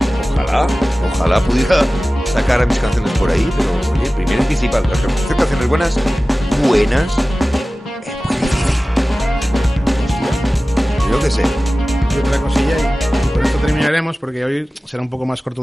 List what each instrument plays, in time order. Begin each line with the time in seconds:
Already playing: sub bass A#1, analog synth pad G#3 C#4 A#4
0.01 snare, closed hi-hat
0.14 distorted electric guitar A#3
0.23 sub bass F1, closed hi-hat
0.36 distorted electric guitar F4, kick
0.46 sub bass A#1, closed hi-hat
0.69 distorted electric guitar F4, snare, closed hi-hat
0.81 sub bass A#1, snare
0.91 closed hi-hat
1.04 distorted electric guitar F4
1.14 sub bass A#1, closed hi-hat
1.26 distorted electric guitar G#3, kick
1.36 sub bass F#1, distorted electric guitar F#3, analog synth pad F4, kick, closed hi-hat
1.49 snare
1.58 distorted electric guitar F#3, closed hi-hat
1.71 sub bass F#1, distorted electric guitar F4
1.80 snare, closed hi-hat
1.93 distorted electric guitar F#3, snare
2.03 sub bass C#2, closed hi-hat
2.16 distorted electric guitar C#4
2.26 sub bass F#1, closed hi-hat
2.37 snare
2.48 distorted electric guitar C#4, kick, closed hi-hat
2.60 sub bass F#1, kick
2.70 snare, closed hi-hat
2.83 distorted electric guitar C#4
2.92 sub bass F#1, kick, closed hi-hat
3.05 distorted electric guitar F3, snare
3.15 sub bass F#1, distorted electric guitar F#3, kick, closed hi-hat
3.28 snare
3.37 distorted electric guitar F#3, kick, closed hi-hat
3.50 sub bass F#1, distorted electric guitar F4, closed hi-hat
3.60 snare, closed hi-hat
3.73 distorted electric guitar F#3
3.83 sub bass C#2, closed hi-hat
3.95 distorted electric guitar C#4, kick
4.05 sub bass F#1, closed hi-hat
4.27 distorted electric guitar C#4, snare, closed hi-hat
4.39 sub bass F#1, snare
4.50 closed hi-hat
4.63 distorted electric guitar C#4
4.72 sub bass F#1, closed hi-hat
4.85 distorted electric guitar F3, kick
4.94 sub bass F#1, distorted electric guitar F#3, kick, closed hi-hat
5.07 snare
5.17 distorted electric guitar F#3, closed hi-hat
5.29 sub bass F#1, distorted electric guitar F4
5.39 snare, closed hi-hat
5.52 distorted electric guitar F#3, snare
5.61 sub bass C#2, closed hi-hat
5.74 distorted electric guitar C#4
5.84 sub bass F#1, closed hi-hat
5.96 snare
6.06 distorted electric guitar C#4, snare, closed hi-hat
6.18 sub bass F#1, kick
6.29 snare, closed hi-hat
6.41 distorted electric guitar C#4
6.51 sub bass F#1, snare, closed hi-hat
6.63 distorted electric guitar F3, snare, closed hi-hat
6.73 sub bass F#1, distorted electric guitar F#3, snare, closed hi-hat
6.86 snare
6.95 distorted electric guitar F#3, kick, closed hi-hat
7.08 sub bass F#1, distorted electric guitar F4, closed hi-hat
7.18 snare, closed hi-hat
7.30 distorted electric guitar F#3
7.40 sub bass C#2, snare, closed hi-hat
7.53 distorted electric guitar C#4, snare, closed hi-hat
7.86 distorted electric guitar A#3
8.08 distorted electric guitar C#4
8.20 distorted electric guitar F#4
8.30 snare
8.42 distorted electric guitar F3, snare
8.52 sub bass A#1, analog synth pad G#3 C#4 A#4, distorted electric guitar A#3, kick, closed hi-hat, crash
8.65 snare
8.75 closed hi-hat
8.87 sub bass A#1
8.96 snare, closed hi-hat
9.10 distorted electric guitar G#3, snare
9.20 sub bass F1, distorted electric guitar A#3, flute F5, closed hi-hat
9.32 distorted electric guitar C#4
9.42 sub bass A#1, closed hi-hat
9.54 distorted electric guitar A#3, snare
9.64 distorted electric guitar C#4, kick, closed hi-hat
9.76 sub bass A#1, kick
9.87 snare, closed hi-hat
9.99 distorted electric guitar A#3
10.09 sub bass A#1, distorted electric guitar A#3, flute G#5, kick, closed hi-hat
10.22 flute G#5, snare
10.32 sub bass A#1, distorted electric guitar A#3, kick, closed hi-hat
10.44 snare
10.54 kick, closed hi-hat
10.67 sub bass A#1, closed hi-hat
10.77 snare, closed hi-hat
10.89 distorted electric guitar G#3
10.98 sub bass F1, distorted electric guitar A#3, flute C#6, kick, closed hi-hat
11.11 distorted electric guitar C#4, flute C#6, snare
11.21 sub bass A#1, closed hi-hat
11.34 distorted electric guitar A#3
11.44 distorted electric guitar C#4, snare, closed hi-hat
11.56 sub bass A#1, snare
11.66 closed hi-hat
11.79 distorted electric guitar A#3
11.88 sub bass A#1, distorted electric guitar A#3, closed hi-hat
12.02 kick
12.10 sub bass A#1, distorted electric guitar A#3, kick, closed hi-hat
12.24 snare
12.33 closed hi-hat
12.46 sub bass A#1
12.55 snare, closed hi-hat
12.68 distorted electric guitar G#3, snare
12.78 sub bass F1, distorted electric guitar A#3, flute F5, closed hi-hat
12.91 distorted electric guitar C#4
13.00 sub bass A#1, flute D#5, closed hi-hat
13.13 distorted electric guitar A#3, flute D#5, snare
13.23 distorted electric guitar C#4, kick, closed hi-hat
13.35 sub bass A#1, flute A#4, kick
13.45 snare, closed hi-hat
13.58 distorted electric guitar A#3
13.68 sub bass A#1, distorted electric guitar A#3, kick, closed hi-hat
13.80 snare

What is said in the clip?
Ojalá, ojalá pudiera sacar a mis canciones por ahí, pero oye, primero es principal. Las can- hacer canciones buenas, buenas, es muy difícil. Sí, sí. Hostia, yo qué sé. Y otra cosilla, y, y con esto terminaremos, porque hoy será un poco más corto